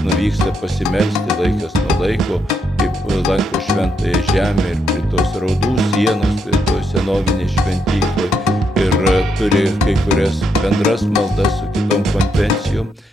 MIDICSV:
0, 0, Header, 1, 5, 480
1, 0, Start_track
1, 0, Tempo, 597015
1, 1528, Time_signature, 4, 2, 24, 8
1, 10386, End_track
2, 0, Start_track
2, 0, Title_t, "Guzheng"
2, 0, Program_c, 0, 107
2, 94, Note_on_c, 0, 63, 76
2, 304, Note_off_c, 0, 63, 0
2, 329, Note_on_c, 0, 66, 74
2, 542, Note_off_c, 0, 66, 0
2, 686, Note_on_c, 0, 68, 64
2, 902, Note_off_c, 0, 68, 0
2, 926, Note_on_c, 0, 65, 69
2, 1033, Note_off_c, 0, 65, 0
2, 1043, Note_on_c, 0, 66, 76
2, 1260, Note_off_c, 0, 66, 0
2, 1410, Note_on_c, 0, 63, 73
2, 1516, Note_off_c, 0, 63, 0
2, 1525, Note_on_c, 0, 68, 87
2, 1741, Note_off_c, 0, 68, 0
2, 2010, Note_on_c, 0, 63, 80
2, 2224, Note_off_c, 0, 63, 0
2, 2247, Note_on_c, 0, 66, 71
2, 2463, Note_off_c, 0, 66, 0
2, 2611, Note_on_c, 0, 68, 65
2, 2827, Note_off_c, 0, 68, 0
2, 2846, Note_on_c, 0, 65, 70
2, 2954, Note_off_c, 0, 65, 0
2, 2971, Note_on_c, 0, 66, 80
2, 3186, Note_off_c, 0, 66, 0
2, 3328, Note_on_c, 0, 63, 71
2, 3436, Note_off_c, 0, 63, 0
2, 3446, Note_on_c, 0, 68, 87
2, 3663, Note_off_c, 0, 68, 0
2, 3922, Note_on_c, 0, 63, 77
2, 4141, Note_off_c, 0, 63, 0
2, 4165, Note_on_c, 0, 66, 73
2, 4383, Note_off_c, 0, 66, 0
2, 4523, Note_on_c, 0, 68, 65
2, 4743, Note_off_c, 0, 68, 0
2, 4768, Note_on_c, 0, 65, 72
2, 4876, Note_off_c, 0, 65, 0
2, 4878, Note_on_c, 0, 66, 74
2, 5099, Note_off_c, 0, 66, 0
2, 5251, Note_on_c, 0, 63, 73
2, 5358, Note_off_c, 0, 63, 0
2, 5367, Note_on_c, 0, 68, 87
2, 5584, Note_off_c, 0, 68, 0
2, 5852, Note_on_c, 0, 63, 78
2, 6066, Note_off_c, 0, 63, 0
2, 6092, Note_on_c, 0, 66, 75
2, 6306, Note_off_c, 0, 66, 0
2, 6447, Note_on_c, 0, 68, 68
2, 6664, Note_off_c, 0, 68, 0
2, 6691, Note_on_c, 0, 65, 73
2, 6797, Note_off_c, 0, 65, 0
2, 6806, Note_on_c, 0, 66, 78
2, 7022, Note_off_c, 0, 66, 0
2, 7172, Note_on_c, 0, 63, 77
2, 7277, Note_off_c, 0, 63, 0
2, 7289, Note_on_c, 0, 66, 96
2, 7504, Note_off_c, 0, 66, 0
2, 7650, Note_on_c, 0, 63, 67
2, 7865, Note_off_c, 0, 63, 0
2, 7887, Note_on_c, 0, 65, 73
2, 8103, Note_off_c, 0, 65, 0
2, 8128, Note_on_c, 0, 63, 75
2, 8343, Note_off_c, 0, 63, 0
2, 8484, Note_on_c, 0, 65, 75
2, 8699, Note_off_c, 0, 65, 0
2, 8720, Note_on_c, 0, 63, 87
2, 8937, Note_off_c, 0, 63, 0
2, 8968, Note_on_c, 0, 66, 81
2, 9181, Note_off_c, 0, 66, 0
2, 9202, Note_on_c, 0, 66, 90
2, 9418, Note_off_c, 0, 66, 0
2, 9575, Note_on_c, 0, 63, 65
2, 9785, Note_off_c, 0, 63, 0
2, 9815, Note_on_c, 0, 65, 75
2, 10025, Note_off_c, 0, 65, 0
2, 10049, Note_on_c, 0, 63, 74
2, 10261, Note_off_c, 0, 63, 0
2, 10386, End_track
3, 0, Start_track
3, 0, Title_t, "Fingered electric bass"
3, 0, Program_c, 1, 33
3, 0, Note_on_c, 1, 39, 85
3, 178, Note_off_c, 1, 39, 0
3, 200, Note_on_c, 1, 32, 89
3, 418, Note_off_c, 1, 32, 0
3, 558, Note_on_c, 1, 30, 90
3, 777, Note_off_c, 1, 30, 0
3, 802, Note_on_c, 1, 44, 82
3, 1019, Note_off_c, 1, 44, 0
3, 1167, Note_on_c, 1, 44, 80
3, 1274, Note_off_c, 1, 44, 0
3, 1404, Note_on_c, 1, 30, 79
3, 1513, Note_off_c, 1, 30, 0
3, 1526, Note_on_c, 1, 30, 94
3, 1742, Note_off_c, 1, 30, 0
3, 1886, Note_on_c, 1, 32, 75
3, 1994, Note_off_c, 1, 32, 0
3, 2115, Note_on_c, 1, 30, 79
3, 2444, Note_off_c, 1, 30, 0
3, 2484, Note_on_c, 1, 30, 98
3, 2702, Note_off_c, 1, 30, 0
3, 2962, Note_on_c, 1, 44, 83
3, 3076, Note_off_c, 1, 44, 0
3, 3202, Note_on_c, 1, 32, 89
3, 3316, Note_off_c, 1, 32, 0
3, 3442, Note_on_c, 1, 32, 103
3, 3771, Note_off_c, 1, 32, 0
3, 3804, Note_on_c, 1, 39, 87
3, 4024, Note_off_c, 1, 39, 0
3, 4044, Note_on_c, 1, 32, 96
3, 4264, Note_off_c, 1, 32, 0
3, 4410, Note_on_c, 1, 30, 91
3, 4626, Note_off_c, 1, 30, 0
3, 4642, Note_on_c, 1, 44, 88
3, 4862, Note_off_c, 1, 44, 0
3, 5008, Note_on_c, 1, 44, 75
3, 5116, Note_off_c, 1, 44, 0
3, 5249, Note_on_c, 1, 30, 86
3, 5357, Note_off_c, 1, 30, 0
3, 5364, Note_on_c, 1, 30, 96
3, 5583, Note_off_c, 1, 30, 0
3, 5731, Note_on_c, 1, 32, 79
3, 5838, Note_off_c, 1, 32, 0
3, 5967, Note_on_c, 1, 30, 86
3, 6290, Note_off_c, 1, 30, 0
3, 6331, Note_on_c, 1, 30, 106
3, 6546, Note_off_c, 1, 30, 0
3, 6809, Note_on_c, 1, 44, 82
3, 6919, Note_off_c, 1, 44, 0
3, 7050, Note_on_c, 1, 32, 92
3, 7159, Note_off_c, 1, 32, 0
3, 7289, Note_on_c, 1, 32, 98
3, 7613, Note_off_c, 1, 32, 0
3, 7661, Note_on_c, 1, 44, 78
3, 7871, Note_off_c, 1, 44, 0
3, 7888, Note_on_c, 1, 30, 94
3, 8104, Note_off_c, 1, 30, 0
3, 8133, Note_on_c, 1, 39, 99
3, 8346, Note_off_c, 1, 39, 0
3, 8372, Note_on_c, 1, 32, 88
3, 8586, Note_off_c, 1, 32, 0
3, 8611, Note_on_c, 1, 44, 85
3, 8715, Note_off_c, 1, 44, 0
3, 8852, Note_on_c, 1, 44, 81
3, 8956, Note_off_c, 1, 44, 0
3, 9091, Note_on_c, 1, 32, 83
3, 9410, Note_off_c, 1, 32, 0
3, 9453, Note_on_c, 1, 44, 90
3, 9664, Note_off_c, 1, 44, 0
3, 9696, Note_on_c, 1, 32, 92
3, 9800, Note_off_c, 1, 32, 0
3, 9927, Note_on_c, 1, 30, 102
3, 10035, Note_off_c, 1, 30, 0
3, 10172, Note_on_c, 1, 30, 91
3, 10278, Note_off_c, 1, 30, 0
3, 10386, End_track
4, 0, Start_track
4, 0, Title_t, "Muted fingered electric bass strokes"
4, 2000, Note_on_c, 9, 29, 33
4, 2080, Note_off_c, 9, 29, 0
4, 2842, Note_on_c, 9, 29, 37
4, 2923, Note_off_c, 9, 29, 0
4, 5846, Note_on_c, 9, 29, 36
4, 5926, Note_off_c, 9, 29, 0
4, 6694, Note_on_c, 9, 29, 35
4, 6774, Note_off_c, 9, 29, 0
4, 8972, Note_on_c, 9, 29, 37
4, 9052, Note_off_c, 9, 29, 0
4, 10386, End_track
5, 0, Start_track
5, 0, Title_t, "Drums"
5, 73, Note_on_c, 9, 42, 64
5, 77, Note_on_c, 9, 38, 27
5, 154, Note_off_c, 9, 42, 0
5, 157, Note_off_c, 9, 38, 0
5, 311, Note_on_c, 9, 42, 47
5, 314, Note_on_c, 9, 38, 26
5, 318, Note_on_c, 9, 36, 70
5, 392, Note_off_c, 9, 42, 0
5, 395, Note_off_c, 9, 38, 0
5, 399, Note_off_c, 9, 36, 0
5, 437, Note_on_c, 9, 42, 50
5, 517, Note_off_c, 9, 42, 0
5, 557, Note_on_c, 9, 42, 66
5, 638, Note_off_c, 9, 42, 0
5, 800, Note_on_c, 9, 42, 48
5, 803, Note_on_c, 9, 38, 64
5, 880, Note_off_c, 9, 42, 0
5, 883, Note_off_c, 9, 38, 0
5, 1043, Note_on_c, 9, 42, 64
5, 1123, Note_off_c, 9, 42, 0
5, 1165, Note_on_c, 9, 36, 67
5, 1246, Note_off_c, 9, 36, 0
5, 1283, Note_on_c, 9, 42, 54
5, 1363, Note_off_c, 9, 42, 0
5, 1407, Note_on_c, 9, 36, 65
5, 1415, Note_on_c, 9, 38, 27
5, 1487, Note_off_c, 9, 36, 0
5, 1495, Note_off_c, 9, 38, 0
5, 1524, Note_on_c, 9, 36, 87
5, 1525, Note_on_c, 9, 42, 65
5, 1605, Note_off_c, 9, 36, 0
5, 1605, Note_off_c, 9, 42, 0
5, 1764, Note_on_c, 9, 36, 62
5, 1766, Note_on_c, 9, 42, 51
5, 1769, Note_on_c, 9, 38, 69
5, 1845, Note_off_c, 9, 36, 0
5, 1846, Note_off_c, 9, 42, 0
5, 1850, Note_off_c, 9, 38, 0
5, 2003, Note_on_c, 9, 42, 70
5, 2083, Note_off_c, 9, 42, 0
5, 2240, Note_on_c, 9, 42, 54
5, 2242, Note_on_c, 9, 36, 69
5, 2320, Note_off_c, 9, 42, 0
5, 2322, Note_off_c, 9, 36, 0
5, 2365, Note_on_c, 9, 42, 55
5, 2446, Note_off_c, 9, 42, 0
5, 2485, Note_on_c, 9, 42, 70
5, 2488, Note_on_c, 9, 38, 28
5, 2566, Note_off_c, 9, 42, 0
5, 2569, Note_off_c, 9, 38, 0
5, 2720, Note_on_c, 9, 42, 52
5, 2723, Note_on_c, 9, 38, 63
5, 2801, Note_off_c, 9, 42, 0
5, 2804, Note_off_c, 9, 38, 0
5, 2960, Note_on_c, 9, 42, 61
5, 3041, Note_off_c, 9, 42, 0
5, 3086, Note_on_c, 9, 36, 64
5, 3166, Note_off_c, 9, 36, 0
5, 3203, Note_on_c, 9, 42, 47
5, 3283, Note_off_c, 9, 42, 0
5, 3325, Note_on_c, 9, 42, 45
5, 3327, Note_on_c, 9, 36, 66
5, 3406, Note_off_c, 9, 42, 0
5, 3407, Note_off_c, 9, 36, 0
5, 3436, Note_on_c, 9, 42, 62
5, 3443, Note_on_c, 9, 36, 88
5, 3517, Note_off_c, 9, 42, 0
5, 3524, Note_off_c, 9, 36, 0
5, 3566, Note_on_c, 9, 38, 28
5, 3646, Note_off_c, 9, 38, 0
5, 3680, Note_on_c, 9, 42, 46
5, 3683, Note_on_c, 9, 38, 73
5, 3684, Note_on_c, 9, 36, 67
5, 3760, Note_off_c, 9, 42, 0
5, 3763, Note_off_c, 9, 38, 0
5, 3764, Note_off_c, 9, 36, 0
5, 3805, Note_on_c, 9, 42, 44
5, 3886, Note_off_c, 9, 42, 0
5, 3929, Note_on_c, 9, 42, 68
5, 4009, Note_off_c, 9, 42, 0
5, 4167, Note_on_c, 9, 36, 70
5, 4168, Note_on_c, 9, 42, 50
5, 4248, Note_off_c, 9, 36, 0
5, 4248, Note_off_c, 9, 42, 0
5, 4286, Note_on_c, 9, 42, 47
5, 4367, Note_off_c, 9, 42, 0
5, 4406, Note_on_c, 9, 42, 65
5, 4487, Note_off_c, 9, 42, 0
5, 4642, Note_on_c, 9, 42, 50
5, 4645, Note_on_c, 9, 38, 65
5, 4722, Note_off_c, 9, 42, 0
5, 4726, Note_off_c, 9, 38, 0
5, 4881, Note_on_c, 9, 42, 62
5, 4962, Note_off_c, 9, 42, 0
5, 5008, Note_on_c, 9, 36, 70
5, 5010, Note_on_c, 9, 38, 28
5, 5088, Note_off_c, 9, 36, 0
5, 5090, Note_off_c, 9, 38, 0
5, 5123, Note_on_c, 9, 42, 53
5, 5204, Note_off_c, 9, 42, 0
5, 5247, Note_on_c, 9, 36, 68
5, 5248, Note_on_c, 9, 38, 28
5, 5328, Note_off_c, 9, 36, 0
5, 5329, Note_off_c, 9, 38, 0
5, 5358, Note_on_c, 9, 42, 64
5, 5364, Note_on_c, 9, 36, 84
5, 5438, Note_off_c, 9, 42, 0
5, 5444, Note_off_c, 9, 36, 0
5, 5597, Note_on_c, 9, 42, 53
5, 5600, Note_on_c, 9, 38, 66
5, 5604, Note_on_c, 9, 36, 62
5, 5678, Note_off_c, 9, 42, 0
5, 5681, Note_off_c, 9, 38, 0
5, 5684, Note_off_c, 9, 36, 0
5, 5732, Note_on_c, 9, 38, 25
5, 5813, Note_off_c, 9, 38, 0
5, 5841, Note_on_c, 9, 42, 71
5, 5846, Note_on_c, 9, 36, 70
5, 5921, Note_off_c, 9, 42, 0
5, 5926, Note_off_c, 9, 36, 0
5, 6085, Note_on_c, 9, 46, 65
5, 6086, Note_on_c, 9, 36, 72
5, 6166, Note_off_c, 9, 36, 0
5, 6166, Note_off_c, 9, 46, 0
5, 6205, Note_on_c, 9, 42, 58
5, 6285, Note_off_c, 9, 42, 0
5, 6327, Note_on_c, 9, 38, 46
5, 6407, Note_off_c, 9, 38, 0
5, 6452, Note_on_c, 9, 38, 46
5, 6532, Note_off_c, 9, 38, 0
5, 6568, Note_on_c, 9, 38, 51
5, 6649, Note_off_c, 9, 38, 0
5, 6692, Note_on_c, 9, 47, 51
5, 6772, Note_off_c, 9, 47, 0
5, 6809, Note_on_c, 9, 45, 61
5, 6890, Note_off_c, 9, 45, 0
5, 6928, Note_on_c, 9, 36, 64
5, 7009, Note_off_c, 9, 36, 0
5, 7046, Note_on_c, 9, 38, 73
5, 7126, Note_off_c, 9, 38, 0
5, 7166, Note_on_c, 9, 43, 68
5, 7247, Note_off_c, 9, 43, 0
5, 7286, Note_on_c, 9, 49, 80
5, 7287, Note_on_c, 9, 36, 93
5, 7367, Note_off_c, 9, 49, 0
5, 7368, Note_off_c, 9, 36, 0
5, 7525, Note_on_c, 9, 42, 53
5, 7606, Note_off_c, 9, 42, 0
5, 7652, Note_on_c, 9, 38, 28
5, 7733, Note_off_c, 9, 38, 0
5, 7764, Note_on_c, 9, 42, 72
5, 7844, Note_off_c, 9, 42, 0
5, 7889, Note_on_c, 9, 36, 80
5, 7969, Note_off_c, 9, 36, 0
5, 8004, Note_on_c, 9, 42, 50
5, 8006, Note_on_c, 9, 36, 65
5, 8008, Note_on_c, 9, 38, 30
5, 8085, Note_off_c, 9, 42, 0
5, 8086, Note_off_c, 9, 36, 0
5, 8088, Note_off_c, 9, 38, 0
5, 8130, Note_on_c, 9, 42, 52
5, 8211, Note_off_c, 9, 42, 0
5, 8243, Note_on_c, 9, 42, 70
5, 8323, Note_off_c, 9, 42, 0
5, 8372, Note_on_c, 9, 38, 29
5, 8453, Note_off_c, 9, 38, 0
5, 8485, Note_on_c, 9, 42, 53
5, 8486, Note_on_c, 9, 36, 70
5, 8488, Note_on_c, 9, 38, 70
5, 8565, Note_off_c, 9, 42, 0
5, 8566, Note_off_c, 9, 36, 0
5, 8569, Note_off_c, 9, 38, 0
5, 8613, Note_on_c, 9, 38, 74
5, 8694, Note_off_c, 9, 38, 0
5, 8725, Note_on_c, 9, 42, 67
5, 8806, Note_off_c, 9, 42, 0
5, 8964, Note_on_c, 9, 46, 60
5, 9045, Note_off_c, 9, 46, 0
5, 9205, Note_on_c, 9, 36, 84
5, 9205, Note_on_c, 9, 42, 74
5, 9285, Note_off_c, 9, 36, 0
5, 9285, Note_off_c, 9, 42, 0
5, 9443, Note_on_c, 9, 42, 57
5, 9446, Note_on_c, 9, 38, 28
5, 9523, Note_off_c, 9, 42, 0
5, 9526, Note_off_c, 9, 38, 0
5, 9571, Note_on_c, 9, 42, 60
5, 9651, Note_off_c, 9, 42, 0
5, 9688, Note_on_c, 9, 42, 80
5, 9691, Note_on_c, 9, 38, 32
5, 9768, Note_off_c, 9, 42, 0
5, 9771, Note_off_c, 9, 38, 0
5, 9807, Note_on_c, 9, 36, 77
5, 9888, Note_off_c, 9, 36, 0
5, 9924, Note_on_c, 9, 36, 66
5, 9928, Note_on_c, 9, 42, 57
5, 9931, Note_on_c, 9, 38, 30
5, 10005, Note_off_c, 9, 36, 0
5, 10008, Note_off_c, 9, 42, 0
5, 10011, Note_off_c, 9, 38, 0
5, 10053, Note_on_c, 9, 42, 53
5, 10056, Note_on_c, 9, 38, 32
5, 10133, Note_off_c, 9, 42, 0
5, 10136, Note_off_c, 9, 38, 0
5, 10167, Note_on_c, 9, 42, 73
5, 10248, Note_off_c, 9, 42, 0
5, 10386, End_track
0, 0, End_of_file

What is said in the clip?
nuvyksta pasimelsti laikas nuo laiko, kaip lanko šventąją žemę ir prie tos raudų sienos, prie to senovinės šventykloj ir turi kai kurias bendras maldas su kitom konvencijom,